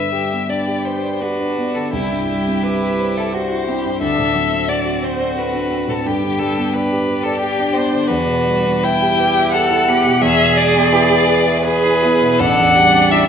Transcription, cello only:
0.49 1.21 B3 medium
1.20 1.91 D4 medium
1.92 2.65 E4 medium
2.64 3.35 G4 medium
3.33 3.69 F#4 medium
3.68 4.02 E4 medium
4.02 4.37 D4 medium
4.36 6.06 C4 medium
6.04 6.75 B3 medium
6.74 8.85 D4 medium
8.83 9.18 E4 medium
9.19 9.55 G4 medium
9.54 9.90 A4 medium
9.89 10.24 G4 medium
10.22 11.64 G#4 loud
11.65 12.05 G#4 medium
12.03 12.42 E4 medium
12.40 13.29 D4 loud

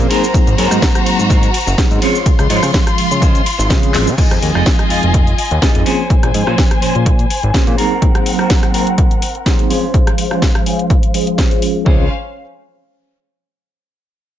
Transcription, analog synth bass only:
0.34 0.44 G#1 soft
0.47 0.55 G#1 loud
0.59 0.68 F#2 medium
0.71 0.80 G#2 medium
1.07 1.17 G#2 soft
1.19 1.50 G#2 medium
1.67 1.75 F#1 loud
1.91 1.99 G#2 loud
2.26 2.36 C#2 soft
2.39 2.47 C#2 loud
2.50 2.60 G#2 medium
2.63 2.71 C#3 medium
2.98 3.08 C#3 soft
3.11 3.42 C#3 medium
3.59 3.72 G#1 loud
3.70 3.96 C#3 medium
3.94 4.08 G#1 medium
4.07 4.15 C#3 loud
4.18 4.28 F2 soft
4.31 4.39 F2 loud
4.42 4.52 D#2 medium
4.55 4.63 F1 medium
4.91 5.01 F1 soft
5.03 5.34 F1 medium
5.51 5.59 D#2 loud
5.75 5.83 F1 medium
6.10 6.20 A#1 soft
6.23 6.31 A#1 loud
6.34 6.44 G#2 medium
6.47 6.55 A#2 medium
6.83 6.93 A#2 soft
6.95 7.26 A#2 medium
7.43 7.52 G#1 loud
7.67 7.75 A#2 loud
11.86 12.09 C#2 medium

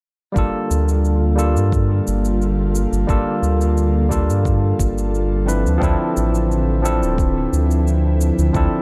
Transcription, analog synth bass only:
0.36 0.50 G1 medium
0.71 1.58 D2 medium
1.56 2.01 G2 medium
2.08 2.87 G1 medium
2.92 3.05 G1 medium
3.09 3.23 G1 loud
3.42 4.30 D2 medium
4.29 4.73 G2 medium
4.80 5.67 G1 medium
5.65 5.78 D2 medium
5.82 5.95 D2 loud
6.17 7.04 A1 medium
7.02 7.47 D1 medium
7.53 8.32 D2 medium
8.38 8.51 D2 medium
8.54 8.68 D2 medium

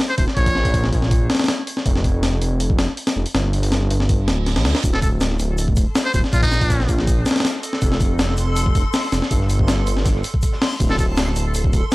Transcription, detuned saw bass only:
0.18 0.27 D1 medium
0.37 0.91 A#1 loud
0.93 1.28 A#1 loud
1.86 2.40 F1 loud
2.41 2.77 F1 loud
2.79 2.88 F1 medium
3.16 3.25 F1 medium
3.35 3.89 G1 loud
3.91 4.29 G1 loud
4.28 4.58 D1 medium
4.56 4.67 A#1 loud
4.65 4.74 D2 loud
4.84 5.38 D1 loud
5.40 5.75 D1 loud
5.77 5.86 D1 medium
6.14 6.23 D1 medium
6.33 6.87 A#1 loud
6.89 7.25 A#1 loud
7.82 8.36 F1 loud
8.38 8.74 F1 medium
8.75 8.84 F1 medium
9.12 9.21 F1 medium
9.31 9.85 G1 loud
9.87 10.23 G1 medium
10.80 11.35 D1 loud
11.36 11.72 D1 medium
11.73 11.82 D1 medium

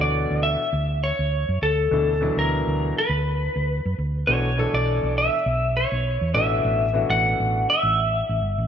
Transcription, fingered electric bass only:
0.00 0.25 D2 medium
0.31 0.55 D2 medium
0.73 1.11 D2 medium
1.19 1.43 D2 medium
1.49 1.60 F#2 medium
1.62 1.87 D2 medium
1.91 2.29 D2 medium
2.37 2.62 D2 medium
2.67 2.92 D2 medium
3.09 3.48 D2 medium
3.56 3.80 D2 medium
3.85 3.96 F#2 medium
3.98 4.23 D2 medium
4.28 4.66 B1 medium
4.74 4.98 B1 medium
5.03 5.28 B1 medium
5.46 5.84 B1 medium
5.92 6.16 B1 medium
6.21 6.33 E2 medium
6.34 6.59 A1 medium
6.65 7.03 A1 medium
7.10 7.35 A1 medium
7.40 7.64 A1 medium
7.83 8.21 A1 medium
8.29 8.40 A1 medium
8.42 8.57 G1 medium
8.58 8.67 A1 medium

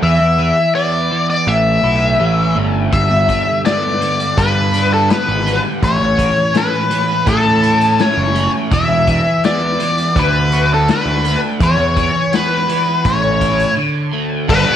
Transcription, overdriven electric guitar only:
0.03 0.38 E3 medium
0.39 1.10 E3 medium
0.75 1.48 B3 medium
1.11 1.48 E3 medium
1.47 2.91 A2 medium
1.84 2.92 E4 medium
2.20 2.92 C#4 medium
2.56 2.93 A3 medium
2.92 4.73 G2 medium
3.29 4.00 D3 medium
3.65 5.10 B3 medium
4.01 5.82 D3 medium
4.38 5.45 G3 medium
4.74 5.82 D4 medium
5.11 5.83 B3 medium
5.46 5.82 G3 medium
5.83 7.63 A2 medium
6.18 6.89 E3 medium
6.54 7.98 C#4 medium
6.91 8.70 E3 medium
7.26 8.34 A3 medium
7.63 8.71 E4 medium
7.99 8.71 C#4 medium
8.35 8.71 A3 medium
8.71 9.07 E3 medium
9.08 9.79 E3 medium
9.44 10.16 B3 medium
9.80 10.16 E3 medium
10.17 11.61 D3 medium
10.53 11.61 F#4 medium
10.89 11.61 D4 medium
11.25 11.60 A3 medium
11.61 11.96 E3 medium
11.97 12.68 E3 medium
12.33 13.05 B3 medium
12.69 13.05 E3 medium
13.05 13.77 A2 medium
13.41 13.77 E4 medium
13.77 14.47 D3 medium
14.13 14.49 A3 medium
14.48 14.76 G2 medium
14.48 14.76 D3 medium
14.48 14.76 G3 medium
14.48 14.76 B3 medium
14.48 14.76 D4 medium

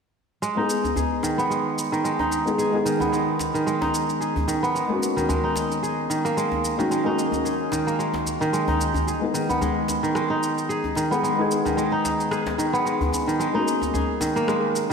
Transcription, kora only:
0.42 1.28 G#3 medium
0.57 2.19 D#4 medium
0.96 2.33 G#4 medium
1.23 1.91 D#3 medium
1.38 3.00 B3 medium
1.50 1.96 G#3 medium
1.92 2.84 D#3 medium
2.04 2.90 G#3 medium
2.20 3.81 D#4 medium
2.58 3.95 G#4 medium
2.85 3.53 D#3 medium
3.00 4.62 B3 medium
3.12 3.58 G#3 medium
3.54 4.46 D#3 medium
3.66 4.53 G#3 medium
3.81 5.43 D#4 medium
4.21 5.57 G#4 medium
4.48 4.80 D#3 medium
4.63 6.31 B3 medium
4.75 5.20 G#3 medium
5.17 6.09 D#3 medium
5.29 6.15 G#3 medium
5.44 7.06 D#4 medium
5.83 7.19 G#4 medium
6.10 6.78 D#3 medium
6.25 7.86 A#3 medium
6.37 6.82 G#3 medium
6.79 7.71 D#3 medium
6.91 7.77 G#3 medium
7.06 8.68 D#4 medium
7.45 8.81 G#4 medium
7.72 8.40 D#3 medium
7.87 9.55 A#3 medium
7.99 8.45 G#3 medium
8.41 9.12 D#3 medium
8.53 9.12 G#3 medium
8.68 10.30 D#4 medium
9.07 10.44 G#4 medium
9.34 10.02 D#3 medium
9.49 11.11 B3 medium
9.61 10.07 G#3 medium
10.03 10.95 D#3 medium
10.15 11.01 G#3 medium
10.30 11.92 D#4 medium
10.69 12.06 G#4 medium
10.96 11.64 D#3 medium
11.11 12.73 B3 medium
11.23 11.69 G#3 medium
11.65 12.57 D#3 medium
11.77 12.63 G#3 medium
11.92 13.54 D#4 medium
12.31 13.68 G#4 medium
12.58 13.26 D#3 medium
12.73 14.42 B3 loud
12.85 13.31 G#3 medium
13.28 13.45 D#3 medium
13.39 14.26 G#3 medium
13.55 14.93 D#4 medium
13.94 14.93 G#4 medium
14.20 14.89 D#3 medium
14.36 14.93 A#3 medium
14.48 14.93 G#3 medium

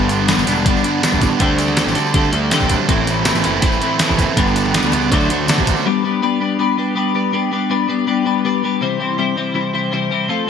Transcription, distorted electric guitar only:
0.00 0.28 G2 medium
0.00 0.27 D3 loud
0.00 0.12 G3 medium
0.09 0.29 G3 medium
0.09 0.29 B3 medium
0.09 0.31 D4 medium
0.28 0.48 D3 medium
0.28 0.48 G3 medium
0.28 0.47 B3 medium
0.28 0.46 D4 medium
0.47 0.86 G2 medium
0.47 0.63 D3 medium
0.47 0.64 G3 medium
0.47 0.66 B3 medium
0.47 0.67 D4 medium
0.64 1.01 D3 medium
0.64 0.85 G3 medium
0.64 0.84 B3 medium
0.64 0.82 D4 medium
0.83 1.01 G3 medium
0.83 1.02 B3 medium
0.83 1.03 D4 medium
1.01 1.38 G2 medium
1.01 1.37 D3 medium
1.01 1.22 G3 medium
1.01 1.21 B3 medium
1.01 1.19 D4 loud
1.20 1.40 G3 medium
1.20 1.39 B3 medium
1.20 1.38 D4 medium
1.38 1.75 D3 medium
1.38 1.58 A3 loud
1.42 1.56 D4 loud
1.57 1.79 A3 medium
1.57 1.78 D4 medium
1.76 1.97 D3 medium
1.76 1.95 A3 medium
1.76 1.93 D4 medium
1.94 2.12 D3 medium
1.94 2.14 A3 medium
1.94 2.15 D4 loud
2.13 2.49 D3 medium
2.13 2.33 A3 medium
2.13 2.31 D4 medium
2.32 2.52 A3 medium
2.32 2.53 D4 medium
2.51 2.87 D3 medium
2.51 2.71 A3 medium
2.51 2.69 D4 loud
2.70 2.89 F#3 medium
2.70 2.89 A3 medium
2.70 2.88 D4 medium
2.88 3.25 A2 loud
2.88 3.23 E3 medium
2.88 3.08 A3 loud
2.88 3.07 C4 loud
2.92 3.05 E4 loud
3.06 3.24 A3 medium
3.06 3.25 C4 medium
3.06 3.26 E4 medium
3.24 3.44 E3 medium
3.24 3.43 A3 medium
3.24 3.42 C4 medium
3.24 3.41 E4 loud
3.42 3.82 A2 medium
3.42 3.60 E3 medium
3.42 3.62 A3 medium
3.42 3.63 C4 medium
3.42 3.64 E4 medium
3.61 3.98 E3 medium
3.61 3.82 A3 medium
3.61 3.80 C4 loud
3.61 3.79 E4 medium
3.80 3.99 A3 medium
3.80 4.00 C4 medium
3.80 4.01 E4 medium
3.98 4.35 A2 loud
3.98 4.36 E3 medium
3.98 4.20 A3 loud
3.98 4.19 C4 loud
3.98 4.17 E4 loud
4.18 4.38 A3 medium
4.18 4.37 C4 medium
4.18 4.36 E4 medium
4.36 4.74 G2 medium
4.36 4.71 D3 loud
4.36 4.57 G3 loud
4.36 4.55 B3 loud
4.36 4.52 D4 loud
4.54 4.74 B3 medium
4.54 4.75 D4 medium
4.58 4.73 G3 medium
4.73 4.93 D3 medium
4.73 4.92 G3 medium
4.73 4.91 B3 medium
4.73 4.90 D4 medium
4.91 5.11 G2 medium
4.91 5.09 D3 medium
4.91 5.11 G3 medium
4.91 5.10 B3 medium
4.91 5.10 D4 medium
5.10 5.45 D3 loud
5.10 5.31 F#3 loud
5.10 5.30 A3 loud
5.10 5.27 D4 loud
5.28 5.47 F#3 medium
5.28 5.48 A3 medium
5.28 5.49 D4 medium
5.46 5.84 D3 medium
5.46 5.68 F#3 medium
5.46 5.66 A3 medium
5.46 5.65 D4 loud
5.66 5.86 F#3 medium
5.66 5.85 A3 medium
5.66 5.84 D4 medium

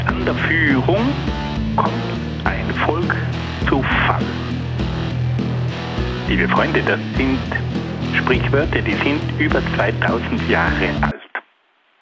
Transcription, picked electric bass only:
0.09 0.36 E1 medium
0.40 0.66 E1 medium
0.69 1.23 C#2 medium
1.28 1.54 D2 medium
1.58 1.84 A1 medium
1.85 2.13 A#1 medium
2.14 2.41 D#2 medium
2.45 2.72 E1 medium
2.74 3.01 E1 medium
3.03 3.30 E1 medium
3.32 3.59 E1 medium
3.61 3.89 D2 medium
3.92 4.18 E1 medium
4.19 4.47 E1 medium
4.49 4.77 E1 medium
4.81 5.07 E1 loud
5.09 5.36 E1 medium
5.39 5.93 E1 medium
5.98 6.24 B1 medium
6.28 6.54 B1 medium
6.56 6.83 D2 medium
6.83 7.11 A2 medium
7.15 7.42 E1 loud
7.45 7.71 E1 medium
7.72 7.99 E1 medium
8.00 8.28 E1 medium
8.34 8.60 D2 medium
8.62 8.89 E1 medium
8.92 9.18 E1 medium
9.22 9.48 E1 medium
9.51 9.77 E1 medium
9.79 10.06 E1 medium
10.09 10.63 E2 medium
10.68 10.95 D2 medium
10.97 11.11 D2 medium

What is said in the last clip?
an der Führung, kommt ein Volk zu Fall. Liebe Freunde, das sind Sprichwörter, die sind über 2000 Jahre alt